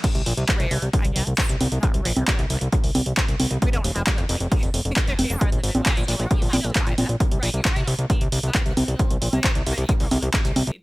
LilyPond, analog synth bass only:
\new Staff \with { instrumentName = "Analog synth bass" } { \clef bass \time 4/4 \key bes \mixolydian \tempo 4 = 134 r16 c,16 bes,,16 c,16 r16 c,16 c,16 c,16 r16 c,16 c,16 c,16 r16 c,16 c,16 c,16 | r16 c,16 bes,,16 c,16 r16 c,16 c,16 c,16 r16 c,16 c,16 c,16 r16 c,16 c,16 c,16 | r16 f,,16 ees,,16 f,,16 r16 f,,16 f,,16 f,,16 r16 f,,16 f,,16 f,,16 r16 f,,16 f,,16 f,,16 | r16 bes,,16 aes,,16 bes,,16 r16 bes,,16 bes,,16 bes,,16 r16 bes,,16 bes,,16 bes,,16 r16 bes,,16 bes,,16 bes,,16 |
r16 c,16 bes,,16 c,16 r16 c,16 c,16 c,16 r16 c,16 c,16 c,16 r16 c,16 c,16 c,16 | r16 c,16 bes,,16 c,16 r16 c,16 c,16 c,16 r16 c,16 c,16 c,16 r16 c,16 c,16 c,16 | }